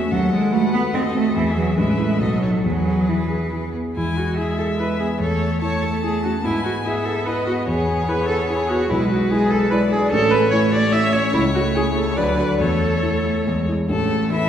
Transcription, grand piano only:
Already playing: E2 C#4 F#4 A4
0.12 D#2
0.32 A4
0.53 F#4
0.73 A4
1.15 C4
1.36 E2
1.57 G#4 B4
1.78 A1
1.99 E4 A4
2.20 B1
2.42 D#4 A4
2.64 E2
2.86 G#4
3.09 E4
3.30 G#4
3.52 E4
3.74 B3
3.97 E2
4.18 G#4
4.38 E4
4.59 G#4
4.80 E4
5.00 B3
5.20 E2
5.42 A4
5.62 E4
5.83 A4
6.04 E4
6.25 C#4
6.44 G#2
6.65 G#4
6.85 E4
7.06 G#4
7.27 E4
7.47 B3
7.67 E2
7.88 G#4
8.08 E4
8.29 G#4
8.50 E4
8.70 B3
8.90 B1
9.11 G#4
9.31 E4
9.51 G#4
9.72 E4
9.92 D4
10.13 A1
10.32 A4
10.53 E4
10.73 A4
10.93 E4
11.14 C#4
11.33 C#2
11.55 A4
11.75 E4
11.96 A4
12.18 D2
12.39 F#4 A4
12.60 E2
12.82 A4
13.03 E4
13.25 A4
13.47 E2
13.69 E4 G#4
13.89 A1 A2
14.31 C#4 E4 A4

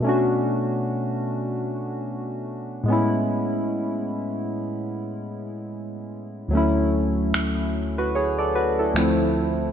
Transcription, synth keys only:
0.00 B2 A3
0.04 C#4 D4
0.09 F#4
2.84 A2 G#3
2.88 B3 C#4
2.92 E4
6.48 D2 F#3
6.53 A3 C#4
6.57 E4
7.98 F#4 B4
8.15 G#4 C#5
8.38 A4 D5
8.55 F#4 B4
8.79 E4 A4
8.94 D2 F3 A3 C4
8.98 E4

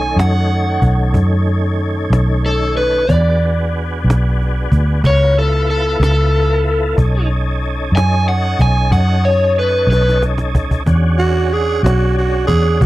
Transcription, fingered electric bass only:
Already playing: B1
0.16 F#2
0.82 B1
1.14 F#2
2.10 B1
3.09 E2
4.04 B1
4.72 D2
5.04 C#2
6.00 C#2
6.98 B1
7.92 F#2
8.59 B1
8.91 F#2
9.87 B1
10.86 E2
11.83 B1
12.48 E2
12.81 B1

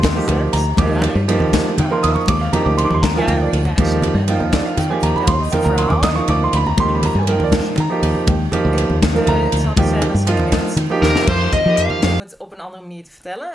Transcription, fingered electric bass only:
Already playing: D#2
0.28 D2
0.53 D2
0.78 D#2
1.15 G2
1.41 D#2
1.79 D#3
2.04 D#2
2.28 D#2
2.66 D2
2.91 D#2
3.28 D2
3.53 D2
3.78 D#2
4.14 G2
4.40 D#2
4.78 D#3
5.02 D#2
5.27 D#2
5.66 D2
5.91 D#2
6.28 D2
6.53 D2
6.78 D#2
7.15 G2
7.41 D#2
7.78 D#3
8.02 D#2
8.28 D#2
8.65 D2
8.90 D#2
9.28 D2
9.53 D2
9.77 D#2
10.14 G2
10.40 D#2
10.76 D#3
11.02 D#2
11.27 F2
11.66 F3
11.78 F2
12.03 F2

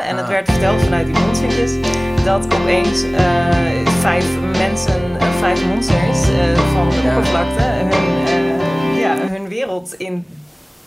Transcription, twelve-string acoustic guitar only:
0.48 F3 A3 C4 F4 G4
0.81 C4 F4 G4
1.14 F3 A3 C4 F4 G4
1.48 C4 F4 G4
1.82 A3 C4 F4 G4
2.51 F3 A3 C4 F4 G4
2.85 C4 F4 G4
3.18 F3 A3 C4 F4 G4
3.52 C4 F4 G4
3.86 F3 A3 C4 F4 G4
4.21 C4 F4 G4
4.54 A3 C4 F4 G4
5.20 F3 A3 C4 F4 G4
5.54 C4 F4 G4
5.88 C3 E3 G3 C4 D4 G4
6.22 G3 C4 D4 G4
6.55 C3 E3 G3 C4 D4 G4
6.90 G3 C4 D4 G4
7.22 G3 C4 D4 G4
7.91 C3 E3 G3 C4 D4 G4
8.26 G3 C4 D4 G4
8.59 C3 E3 G3 C4 D4 G4
8.93 G3 C4 D4 G4

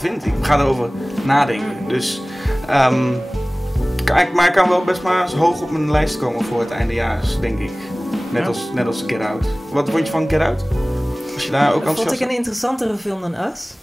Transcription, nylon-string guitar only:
1.61 G4
2.48 A4
2.91 C#5
3.35 A4
4.21 B4
5.09 A4
5.46 F4
5.52 F#4
8.56 G4
9.44 A4
9.87 C#5
10.74 B4

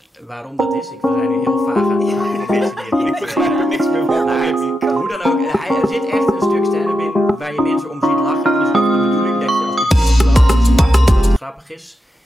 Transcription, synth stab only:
0.59 C4 C#4 A#4
1.04 C4 C#4 A#4
1.47 C4 C#4 A#4
1.76 G#3 F4 G4
2.49 G#3 F4 G4
2.92 C#4 D#4 F4
3.37 C#4 D#4 F4
3.79 C#4 D#4 F4
4.09 C4 F4 G#4
4.82 C4 F4 G#4
5.25 C4 C#4 A#4
5.70 C4 C#4 A#4
6.12 C4 C#4 A#4
6.41 G#3 F4 G4
7.15 G#3 F4 G4
7.58 C#4 D#4 F4
8.03 C#4 D#4 F4
8.45 C#4 D#4 F4
8.74 G#3 C4 F4
9.91 C4 C#4 A#4
10.36 C4 C#4 A#4
10.78 C4 C#4 A#4
11.07 G#3 F4 G4

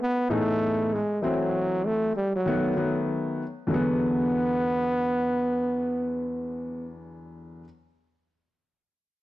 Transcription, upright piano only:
0.29 A2 E3 B3 D#4 G#4
1.22 E3 F#3 A3 C4
2.46 D#3 F#3 A3 B3
2.76 D#3 F#3 A3 B3
3.67 E2 D3 F#3
3.72 G#3 B3

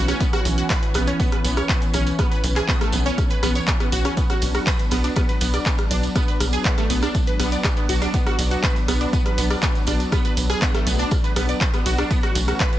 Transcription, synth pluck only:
0.08 C#4 C#5
0.20 B3 B4
0.33 F#4 F#5
0.58 F#4 F#5
0.70 B4 B5
0.95 B3 B4
1.07 C#4 C#5
1.20 B3 B4
1.32 B4 B5
1.44 B3 B4
1.57 C#5 C#6
1.69 B3 B4
1.94 C#4 C#5
2.19 B3 B4
2.31 B4 B5
2.56 G#4 G#5
2.68 B3 B4
2.81 A3 A4
2.93 B3 B4
3.06 C#4 C#5
3.31 B4 B5
3.43 B3 B4
3.55 C#5 C#6
3.80 B3 B4
3.92 F#4 F#5
4.05 C#4 C#5
4.17 B3 B4
4.30 F#4 F#5
4.55 F#4 F#5
4.67 B4 B5
4.92 B3 B4
5.04 D4 D5
5.16 B3 B4
5.29 B4 B5
5.41 B3 B4
5.54 D5 D6
5.66 B3 B4
5.91 D4 D5
6.16 B3 B4
6.28 B4 B5
6.53 G#4 G#5
6.65 B3 B4
6.78 A3 A4
6.90 B3 B4
7.03 D4 D5
7.27 B4 B5
7.39 B3 B4
7.52 D5 D6
7.77 B3 B4
7.89 F#4 F#5
8.02 D4 D5
8.14 B3 B4
8.26 F#4 F#5
8.51 F#4 F#5
8.63 B4 B5
8.88 B3 B4
9.01 D4 D5
9.13 B3 B4
9.26 B4 B5
9.38 B3 B4
9.50 D5 D6
9.63 B3 B4
9.87 D4 D5
10.12 B3 B4
10.25 B4 B5
10.50 G#4 G#5
10.62 B3 B4
10.74 A3 A4
10.87 B3 B4
10.99 D4 D5
11.24 B4 B5
11.36 B3 B4
11.49 D5 D6
11.74 B3 B4
11.86 F#4 F#5
11.98 D4 D5
12.11 B3 B4
12.23 F#4 F#5
12.48 F#4 F#5
12.60 B4 B5

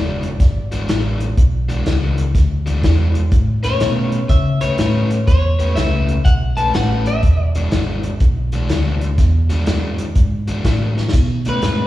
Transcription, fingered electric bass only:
Already playing: F#1
0.40 G#1
0.89 A1
1.38 B1
1.86 C#2
2.35 D2
2.83 E2
3.32 A2
3.82 B2
4.30 C#3
4.63 muted fingered electric bass stroke
4.80 A2
5.28 E2
5.78 C#2
6.26 B1
6.75 A1
7.23 E1
7.72 G#1
8.21 B1
8.70 D2
9.18 E2
9.68 F#2
10.00 muted fingered electric bass stroke
10.16 G#2
10.65 A2
11.14 B2
11.63 G#2

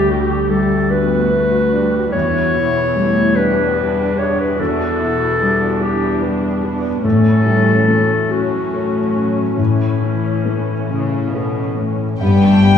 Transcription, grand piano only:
Already playing: D2 D4
0.09 D3
0.49 G3
0.90 D4
1.31 B4
1.73 D4
2.13 E2
2.55 B2
2.96 G3
3.38 D4
3.78 B4
4.20 D4
4.61 E2
5.01 B2
5.41 G3
5.81 D4
6.22 B4
6.64 D4
7.04 A2
7.46 E3
7.88 A3
8.30 C#4
8.73 A4
9.15 C#4
9.57 A2
10.02 E3
10.46 A3
10.90 C#4
11.34 A4
11.77 C#4
12.21 G2

